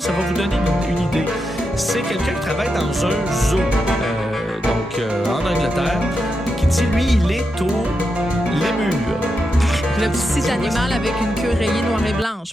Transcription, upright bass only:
X:1
M:4/4
L:1/8
Q:1/4=196
K:Dm
V:1 name="Upright bass" clef=bass
D,,3 A,,,3 A,,,2- | A,,,3 A,,3 D,,2- | D,,3 A,,,3 A,,,2 | A,,, A,,, z4 A,,, z |
z3 A,,,3 A,,,2- | A,,,3 E,,2 E,, D,,2- | D,,3 A,,,3 A,,,2- | A,,,3 E,,2 E,, D,,2- |
D,,3 D,,3 A,,,2- | A,,,3 E,,3 D,,2 |]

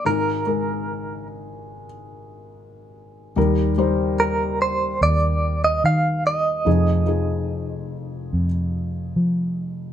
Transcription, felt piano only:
X:1
M:4/4
L:1/8
Q:1/4=73
K:Eb
V:1 name="Felt piano"
[A,EB] [A,EB]3 z4 | [G,EB] [G,Ec]3 z4 | [F,EA] [F,EA]3 z4 |]
V:2 name="Felt piano" clef=bass
[A,,,A,,]8 | [E,,E,]8 | [F,,,F,,]8 |]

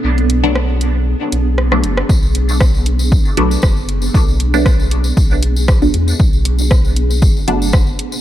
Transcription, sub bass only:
X:1
M:4/4
L:1/8
Q:"Swing 16ths" 1/4=117
K:Bdor
V:1 name="Sub bass" clef=bass
B,,,4 z B,,,2 F,,, | B,,,4 z B,,, F,,,2 | B,,,4 B,,,3 E,, | B,,,4 F,,, F,,,2 z |]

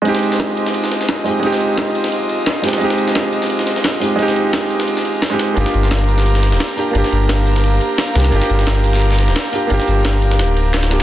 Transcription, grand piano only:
X:1
M:4/4
L:1/16
Q:"Swing 16ths" 1/4=174
K:Fdor
V:1 name="Grand piano"
[A,CEG]12- [A,CEG]2 [A,CEG]2 | [A,CEG]12- [A,CEG]2 [A,CEG]2 | [A,CEG]12- [A,CEG]2 [A,CEG]2 | [A,CEG]12- [A,CEG] [A,CEG]3 |
[B,DFG]12- [B,DFG]2 [B,DFG]2 | [B,DFG]12- [B,DFG]2 [B,DFG]2 | [B,DFG]12- [B,DFG]2 [B,DFG]2 | [B,DFG]12- [B,DFG]2 [B,DFG]2 |]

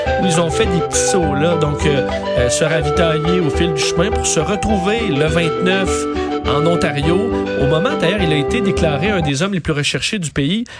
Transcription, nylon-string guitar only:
X:1
M:2/4
L:1/8
Q:1/4=103
K:Em
V:1 name="Nylon-string guitar"
C,2 [CEG]2 | G,,2 [G,B,D]2 | D,2 [A,DF]2 | E,2 [B,EG]2 |
E, [B,EG] B,, [B,EG] | D, [A,DF] A,, [A,DF] | G,, [G,B,D] D, [G,B,D] | C, [G,CE] G,, [G,CE] |]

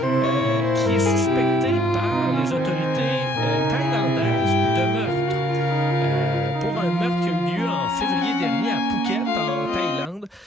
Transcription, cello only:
X:1
M:3/4
L:1/16
Q:1/4=72
K:Fm
V:1 name="Cello" clef=bass
C,2 B,,2 G,,2 C,2 A,,2 C,2 | [K:Bbm] E,2 D, C, B,, D,2 C, B,, =G,, =A,,2 | D,8 F,4 | z12 |]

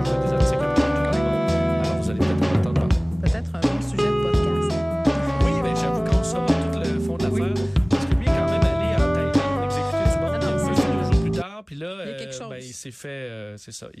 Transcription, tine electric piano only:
X:1
M:4/4
L:1/8
Q:"Swing 16ths" 1/4=84
K:Em
V:1 name="Tine electric piano"
[D,EFB]2 z [D,G,A,F]3 [D,G,A,F]2 | [K:Edor] z3 [D,^G,CF] [D,G,CF] z2 [E,A,C=G]- | [E,A,CG]2 z [F,A,B,G] [A,B,FG] z2 [E,B,DG] | z [E,B,DG] z3 [D,^G,CF]2 [E,A,C=G] |]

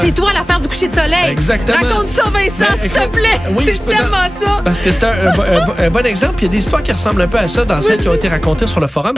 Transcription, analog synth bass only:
X:1
M:4/4
L:1/16
Q:1/4=136
K:Fm
V:1 name="Analog synth bass" clef=bass
z2 F,,, z2 G,,, z3 F,,, z3 A,,, G,,, z | z2 F,,, z2 G,,, z4 F,,, F,,, z A,,, F,, z | z2 F,,, z2 G,,, z4 F,,, F,,, z A,,, F,, z | z2 F,,, z2 G,,, z4 F,,, F,,, z A,,, F,, z |
z2 F,,, z2 G,,, z4 F,,, F,,, z A,,, F,, z |]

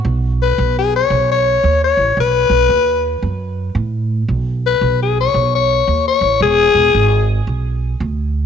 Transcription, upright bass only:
X:1
M:4/4
L:1/8
Q:"Swing" 1/4=113
K:Bmix
V:1 name="Upright bass" clef=bass
B,,,2 B,,,2 B,,,2 D,, A,,, | B,,, B,,, D,,2 F,,2 A,,2 | B,,,2 B,,,2 B,,,2 D,, A,,, | E,,, E,,, G,,,2 B,,,2 =D,,2 |]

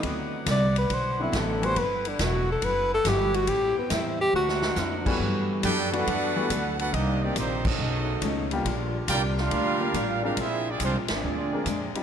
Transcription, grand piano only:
X:1
M:4/4
L:1/8
Q:"Swing" 1/4=139
K:G
V:1 name="Grand piano"
[D,F,B,CE]2 z3 [D,F,B,CE]2 [E,G,A,B,F] | z6 [E,G,A,B,F] z | z6 z [E,G,A,B,F]- | [E,G,A,B,F]2 z [E,G,A,B,F] z [E,G,A,B,F] z2 |
z [_E,_B,CDG] z4 z [G,B,D=FG] | z4 z [G,_B,D=F_B] z [_A,CDFB] | z4 z [_A,CD=F_B] z [G,C_EFG] |]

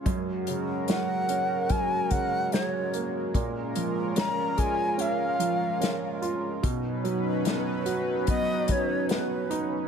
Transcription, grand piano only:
X:1
M:4/4
L:1/8
Q:1/4=73
K:F#
V:1 name="Grand piano" clef=bass
F,, C, F, C F, C, F, A, | A,, E, C G C E, C E | B,, F, B, F B, F, B, D |]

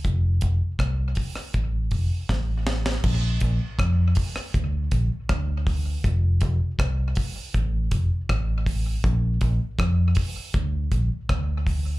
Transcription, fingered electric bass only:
X:1
M:4/4
L:1/16
Q:1/4=80
K:Bb
V:1 name="Fingered electric bass" clef=bass
F,,,2 F,,, z C,,2 z2 A,,,2 F,,, z A,,,4 | B,,,2 B,,, z F,,2 z2 D,,2 B,,, z D,,4 | F,,,2 F,,, z C,,2 z2 A,,,2 F,,, z A,,,4 | B,,,2 B,,, z F,,2 z2 D,,2 B,,, z D,,4 |]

